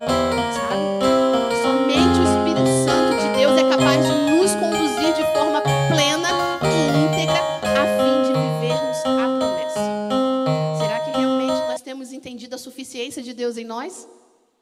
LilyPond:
\new Staff \with { instrumentName = "Harpsichord" } { \time 4/4 \key f \minor \tempo 4 = 63 << { <e' g' c''>16 bes'16 des''8 <e' g' c''>8 bes'8 <c' f' aes'>8. g'16 <c' f' aes'>16 bes'16 c''8 | \key aes \major <ees'' aes'' c'''>16 bes''16 aes''8 g''16 f''16 ees''8 <des'' g''>8. f''16 <g' bes' ees''>16 f''16 g''8 | <c'' ees'' aes''>2.~ <c'' ees'' aes''>8 r8 | } \\ { \tuplet 3/2 { e,8 bes8 g8 c'8 bes8 c'8 f,8 aes8 c8 r8 aes8 c'8 } | \tuplet 3/2 { c8 ees'8 aes8 aes'8 ees'8 aes'8 des8 des'8 <des' f'>8 ees,8 ees8 <des' ees'>8 } | \tuplet 3/2 { aes,8 c'8 ees8 ees'8 c'8 ees'8 aes8 c'8 ees8 ees'8 c'8 ees'8 } | } >> }